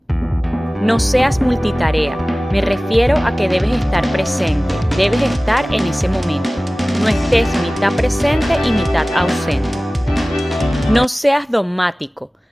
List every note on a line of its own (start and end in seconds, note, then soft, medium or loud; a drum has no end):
0.09 0.39 E2 medium
0.09 3.57 E3 medium
0.09 3.57 B3 medium
0.09 7.06 F#4 medium
0.09 3.57 G4 medium
0.09 3.57 D5 medium
0.09 kick loud
0.09 ride medium
0.22 snare medium
0.31 kick medium
0.31 ride medium
0.44 0.71 E2 loud
0.44 ride soft
0.53 snare loud
0.53 ride medium
0.75 1.21 G2 medium
0.75 ride medium
0.88 snare soft
0.97 kick loud
0.97 ride medium
1.19 1.81 E1 medium
1.19 snare soft
1.19 ride medium
1.32 kick medium
1.41 snare loud
1.41 ride medium
1.53 ride soft
1.63 snare soft
1.63 ride medium
1.75 snare soft
1.85 kick loud
1.85 ride medium
1.97 snare soft
2.07 ride medium
2.19 2.46 E2 loud
2.28 snare loud
2.28 ride medium
2.50 2.90 G2 medium
2.50 kick medium
2.50 ride medium
2.63 snare soft
2.72 ride medium
2.94 kick medium
2.94 ride medium
3.07 3.56 E2 loud
3.07 kick medium
3.16 snare loud
3.16 ride medium
3.38 ride medium
3.50 snare medium
3.60 3.89 D2 medium
3.60 7.07 D3 medium
3.60 7.07 C4 medium
3.60 7.07 E4 medium
3.60 7.07 D5 medium
3.60 kick loud
3.60 ride medium
3.73 snare medium
3.82 kick loud
3.82 ride medium
3.94 4.22 D2 loud
3.94 ride soft
4.04 snare loud
4.04 ride medium
4.26 4.71 F#2 medium
4.26 ride medium
4.38 snare soft
4.47 kick loud
4.47 ride medium
4.70 5.31 A1 medium
4.70 snare soft
4.70 ride medium
4.82 kick medium
4.91 snare loud
4.91 ride medium
5.04 ride soft
5.13 snare medium
5.13 ride medium
5.19 snare medium
5.19 ride medium
5.26 snare medium
5.26 ride medium
5.30 snare medium
5.30 ride medium
5.35 kick loud
5.35 ride medium
5.48 snare soft
5.57 ride medium
5.70 5.97 D2 loud
5.79 snare loud
5.79 ride medium
6.01 6.41 F#2 medium
6.01 kick medium
6.01 ride medium
6.13 snare soft
6.23 ride medium
6.45 snare loud
6.45 ride medium
6.57 6.72 F#2 medium
6.67 ride medium
6.79 7.06 F#2 loud
6.79 snare loud
6.79 ride medium
6.89 snare medium
6.89 ride medium
6.95 snare medium
6.95 ride medium
7.01 snare medium
7.01 ride medium
7.06 snare medium
7.06 ride medium
7.10 7.39 E2 loud
7.10 10.57 E3 medium
7.10 10.57 B3 medium
7.10 7.24 D4 medium
7.10 10.57 F#4 medium
7.10 7.24 G4 medium
7.10 10.57 G4 medium
7.10 10.57 D5 medium
7.10 7.23 E5 medium
7.10 kick loud
7.10 crash loud
7.10 ride medium
7.23 snare medium
7.32 7.45 D4 medium
7.32 7.45 G4 medium
7.32 7.45 E5 medium
7.32 kick loud
7.32 ride medium
7.45 7.72 E2 loud
7.45 ride soft
7.54 snare loud
7.54 clap loud
7.54 ride medium
7.76 8.21 G2 medium
7.76 ride medium
7.89 snare soft
7.98 kick loud
7.98 ride medium
8.20 8.82 E1 medium
8.20 snare medium
8.20 ride medium
8.32 8.43 D4 medium
8.32 8.43 G4 medium
8.32 8.43 E5 medium
8.32 kick loud
8.42 snare loud
8.42 clap loud
8.42 ride medium
8.54 8.72 D4 medium
8.54 8.72 G4 medium
8.54 8.72 E5 loud
8.54 ride soft
8.64 snare soft
8.64 ride medium
8.76 snare soft
8.85 8.99 D4 medium
8.85 8.99 G4 medium
8.85 8.99 E5 medium
8.85 kick loud
8.85 ride medium
8.98 snare soft
9.07 9.21 D4 medium
9.07 9.21 G4 medium
9.07 9.21 E5 medium
9.07 ride medium
9.20 9.47 E2 loud
9.29 snare loud
9.29 clap loud
9.29 ride medium
9.51 9.91 G2 medium
9.51 kick medium
9.51 ride medium
9.64 snare soft
9.73 ride medium
9.95 kick medium
9.95 ride medium
10.07 10.57 E2 loud
10.07 10.18 D4 medium
10.07 10.18 G4 medium
10.07 10.18 E5 medium
10.07 kick loud
10.17 snare loud
10.17 clap loud
10.17 ride medium
10.29 10.48 D4 loud
10.29 10.48 G4 medium
10.29 10.48 E5 loud
10.39 ride medium
10.51 snare medium
10.60 10.90 D2 medium
10.60 10.70 D3 medium
10.60 11.07 D3 medium
10.60 10.74 C4 medium
10.60 11.07 C4 medium
10.60 11.07 E4 medium
10.60 10.74 F#4 medium
10.60 11.07 F#4 medium
10.60 10.74 D5 medium
10.60 11.07 D5 medium
10.60 kick loud
10.60 ride medium
10.73 11.07 D3 medium
10.73 snare medium
10.82 10.96 C4 medium
10.82 10.96 F#4 medium
10.82 10.96 D5 medium
10.82 kick loud
10.82 ride medium
10.95 11.07 D2 loud
10.95 ride soft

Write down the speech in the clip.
No seas multitarea. Me refiero a que debes estar presente, debes estar en ese momento. No estés mitad presente y mitad ausente. No seas dogmático.